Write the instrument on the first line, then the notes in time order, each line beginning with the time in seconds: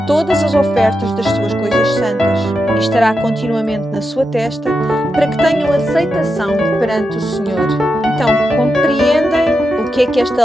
grand piano
Already playing: D4 E4 F#5
0.07 G3
0.30 G2 D4 E4 E5
0.53 G3 D5
0.76 G2 G5
1.02 G3
1.25 A2 C#4 E4 E5
1.50 A3
1.71 B2 B3 D4 C#5
1.96 B3 B4
2.20 G2 B3 E4 E5
2.44 G3
2.56 D5
2.68 A2 A3 E4 C#5
2.92 A3 E5
3.17 D3 A3 D4 E5
3.43 D4
3.68 D3 D5
3.94 D4
4.18 D3
4.45 D4
4.66 D3 F#4
4.80 A3
4.90 D4 A4
5.04 F#3
5.14 D3 F#5
5.28 A3
5.39 D4 E5
5.52 F#3
5.64 D3 D5
5.77 A3
5.87 D4 B4
6.00 F#3
6.11 E3 C#5
6.23 A3
6.36 G4
6.48 A3 D5
6.59 E3 C#5
6.72 G4
6.85 A3
6.97 G4
7.09 E3
7.22 A3
7.33 G4
7.46 A3
7.57 D3 F#4
7.69 D4
7.80 F#4 A4
7.94 A3
8.04 D3 F#5
8.16 D4
8.27 F#4 E5
8.40 A3
8.50 D3 D5
8.65 D4
8.75 F#4 C#5
8.87 A3
8.99 B3 D5
9.12 D4
9.23 F#4
9.34 B3 E5
9.47 B3 D5
9.60 D4
9.71 F#4
9.84 B3
9.96 B3
10.08 D4
10.20 F#4
10.30 B3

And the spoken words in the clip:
todas as ofertas das suas coisas santas. E estará continuamente na sua testa, para que tenham aceitação perante o Senhor. Então, compreendem o que é que esta